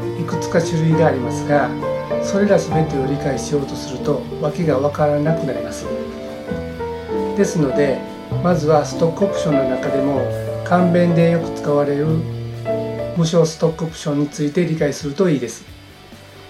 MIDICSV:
0, 0, Header, 1, 2, 480
1, 0, Start_track
1, 0, Tempo, 603015
1, 726, Time_signature, 3, 2, 24, 8
1, 2173, Tempo, 636267
1, 4093, Tempo, 617284
1, 5533, Tempo, 602410
1, 7453, Tempo, 628931
1, 10221, End_track
2, 0, Start_track
2, 0, Title_t, "Upright piano"
2, 0, Program_c, 0, 0
2, 0, Control_c, 0, 64, 127
2, 0, Note_on_c, 0, 46, 64
2, 0, Note_on_c, 0, 53, 49
2, 0, Note_on_c, 0, 62, 51
2, 0, Note_on_c, 0, 70, 72
2, 0, Note_on_c, 0, 72, 72
2, 0, Note_on_c, 0, 74, 84
2, 16, Note_on_c, 0, 65, 53
2, 240, Note_off_c, 0, 62, 0
2, 252, Note_on_c, 0, 62, 44
2, 254, Note_off_c, 0, 70, 0
2, 254, Note_on_c, 0, 70, 77
2, 265, Note_off_c, 0, 74, 0
2, 456, Note_off_c, 0, 53, 0
2, 476, Note_off_c, 0, 65, 0
2, 488, Note_on_c, 0, 65, 50
2, 584, Note_off_c, 0, 70, 0
2, 688, Note_off_c, 0, 46, 0
2, 712, Note_off_c, 0, 62, 0
2, 719, Note_off_c, 0, 65, 0
2, 723, Note_on_c, 0, 43, 63
2, 735, Control_c, 0, 64, 0
2, 738, Note_on_c, 0, 70, 84
2, 739, Note_off_c, 0, 72, 0
2, 883, Control_c, 0, 64, 127
2, 965, Note_on_c, 0, 50, 54
2, 1203, Note_on_c, 0, 58, 57
2, 1433, Note_on_c, 0, 62, 50
2, 1452, Note_on_c, 0, 72, 88
2, 1475, Note_off_c, 0, 70, 0
2, 1669, Note_off_c, 0, 58, 0
2, 1676, Note_on_c, 0, 74, 90
2, 1681, Note_on_c, 0, 58, 52
2, 1697, Note_off_c, 0, 72, 0
2, 1900, Note_off_c, 0, 50, 0
2, 1916, Note_on_c, 0, 67, 57
2, 2136, Note_off_c, 0, 74, 0
2, 2140, Note_off_c, 0, 43, 0
2, 2161, Note_on_c, 0, 79, 89
2, 2162, Note_on_c, 0, 38, 62
2, 2373, Note_off_c, 0, 62, 0
2, 2400, Note_on_c, 0, 50, 50
2, 2614, Note_off_c, 0, 58, 0
2, 2630, Note_on_c, 0, 58, 51
2, 2852, Note_off_c, 0, 67, 0
2, 2880, Note_on_c, 0, 62, 42
2, 3098, Note_off_c, 0, 79, 0
2, 3114, Note_off_c, 0, 58, 0
2, 3125, Note_on_c, 0, 58, 47
2, 3349, Note_off_c, 0, 50, 0
2, 3367, Note_on_c, 0, 67, 49
2, 3587, Note_off_c, 0, 38, 0
2, 3597, Note_off_c, 0, 62, 0
2, 3603, Note_off_c, 0, 58, 0
2, 3606, Note_on_c, 0, 43, 48
2, 3608, Note_off_c, 0, 67, 0
2, 3630, Control_c, 0, 64, 0
2, 3776, Control_c, 0, 64, 127
2, 4077, Note_on_c, 0, 57, 36
2, 4079, Note_on_c, 0, 58, 33
2, 4081, Note_on_c, 0, 67, 38
2, 4090, Note_on_c, 0, 76, 69
2, 4312, Note_on_c, 0, 74, 68
2, 4315, Note_off_c, 0, 76, 0
2, 4470, Note_off_c, 0, 57, 0
2, 4471, Note_off_c, 0, 58, 0
2, 4473, Note_off_c, 0, 67, 0
2, 4540, Note_on_c, 0, 72, 72
2, 4572, Note_on_c, 0, 58, 32
2, 4573, Note_off_c, 0, 74, 0
2, 4573, Note_on_c, 0, 57, 34
2, 4573, Note_on_c, 0, 67, 35
2, 4960, Note_off_c, 0, 58, 0
2, 4961, Note_off_c, 0, 57, 0
2, 4961, Note_off_c, 0, 67, 0
2, 5010, Note_off_c, 0, 72, 0
2, 5020, Note_off_c, 0, 43, 0
2, 5025, Note_on_c, 0, 71, 65
2, 5051, Note_on_c, 0, 40, 52
2, 5071, Control_c, 0, 64, 0
2, 5187, Control_c, 0, 64, 127
2, 5263, Note_off_c, 0, 71, 0
2, 5273, Note_on_c, 0, 70, 70
2, 5501, Note_on_c, 0, 69, 67
2, 5520, Note_on_c, 0, 62, 38
2, 5521, Note_on_c, 0, 55, 40
2, 5526, Note_on_c, 0, 64, 46
2, 5528, Note_off_c, 0, 70, 0
2, 5738, Note_off_c, 0, 69, 0
2, 5757, Note_on_c, 0, 71, 58
2, 5906, Note_off_c, 0, 55, 0
2, 5906, Note_off_c, 0, 62, 0
2, 5909, Note_off_c, 0, 64, 0
2, 5984, Note_off_c, 0, 71, 0
2, 5986, Note_on_c, 0, 76, 69
2, 6001, Note_on_c, 0, 55, 42
2, 6008, Note_on_c, 0, 64, 43
2, 6011, Note_on_c, 0, 62, 36
2, 6329, Note_off_c, 0, 76, 0
2, 6388, Note_off_c, 0, 55, 0
2, 6392, Note_off_c, 0, 64, 0
2, 6394, Note_off_c, 0, 62, 0
2, 6452, Note_off_c, 0, 40, 0
2, 6480, Note_on_c, 0, 36, 59
2, 6499, Control_c, 0, 64, 0
2, 6642, Control_c, 0, 64, 127
2, 6956, Note_on_c, 0, 60, 45
2, 6962, Note_on_c, 0, 62, 41
2, 6965, Note_on_c, 0, 64, 45
2, 7199, Note_on_c, 0, 74, 85
2, 7254, Note_off_c, 0, 74, 0
2, 7256, Note_on_c, 0, 72, 69
2, 7307, Note_on_c, 0, 74, 81
2, 7314, Note_off_c, 0, 72, 0
2, 7349, Note_off_c, 0, 60, 0
2, 7353, Note_off_c, 0, 62, 0
2, 7354, Note_off_c, 0, 64, 0
2, 7438, Note_off_c, 0, 74, 0
2, 7439, Note_on_c, 0, 76, 94
2, 7443, Note_on_c, 0, 60, 44
2, 7450, Note_on_c, 0, 62, 37
2, 7455, Note_on_c, 0, 64, 45
2, 7684, Note_on_c, 0, 74, 83
2, 7691, Note_off_c, 0, 76, 0
2, 7730, Note_on_c, 0, 76, 65
2, 7737, Note_off_c, 0, 74, 0
2, 7791, Note_off_c, 0, 76, 0
2, 7796, Note_on_c, 0, 74, 78
2, 7829, Note_off_c, 0, 60, 0
2, 7834, Note_off_c, 0, 62, 0
2, 7837, Note_off_c, 0, 64, 0
2, 7897, Note_off_c, 0, 36, 0
2, 7920, Note_off_c, 0, 74, 0
2, 7928, Note_on_c, 0, 45, 57
2, 7937, Note_on_c, 0, 73, 75
2, 7942, Control_c, 0, 64, 0
2, 8084, Control_c, 0, 64, 127
2, 8158, Note_off_c, 0, 73, 0
2, 8167, Note_on_c, 0, 74, 64
2, 8352, Note_on_c, 0, 77, 59
2, 8359, Note_off_c, 0, 74, 0
2, 8406, Note_off_c, 0, 77, 0
2, 8406, Note_on_c, 0, 76, 75
2, 8407, Note_on_c, 0, 57, 40
2, 8409, Note_on_c, 0, 61, 35
2, 8413, Note_on_c, 0, 64, 45
2, 8628, Note_off_c, 0, 76, 0
2, 8644, Note_on_c, 0, 73, 61
2, 8791, Note_off_c, 0, 57, 0
2, 8793, Note_off_c, 0, 61, 0
2, 8795, Note_off_c, 0, 64, 0
2, 8871, Note_off_c, 0, 73, 0
2, 8880, Note_on_c, 0, 57, 33
2, 8883, Note_on_c, 0, 61, 32
2, 8886, Note_on_c, 0, 64, 38
2, 8889, Note_on_c, 0, 69, 57
2, 9228, Note_off_c, 0, 69, 0
2, 9272, Note_off_c, 0, 57, 0
2, 9274, Note_off_c, 0, 61, 0
2, 9276, Note_off_c, 0, 64, 0
2, 9342, Note_off_c, 0, 45, 0
2, 9368, Note_on_c, 0, 46, 48
2, 9385, Control_c, 0, 64, 0
2, 9509, Control_c, 0, 64, 127
2, 9832, Note_on_c, 0, 76, 77
2, 9847, Note_on_c, 0, 58, 42
2, 9850, Note_on_c, 0, 62, 34
2, 9852, Note_on_c, 0, 69, 40
2, 10086, Note_on_c, 0, 74, 66
2, 10090, Note_off_c, 0, 76, 0
2, 10221, Note_off_c, 0, 46, 0
2, 10221, Note_off_c, 0, 58, 0
2, 10221, Note_off_c, 0, 62, 0
2, 10221, Note_off_c, 0, 69, 0
2, 10221, Note_off_c, 0, 74, 0
2, 10221, End_track
0, 0, End_of_file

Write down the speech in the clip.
いくつか種類がありますがそれら全てを理解しようとすると訳が分からなくなります。ですのでまずはストックオプションの中でも簡便でよく使われる無償ストックオプションについて理解するといいです。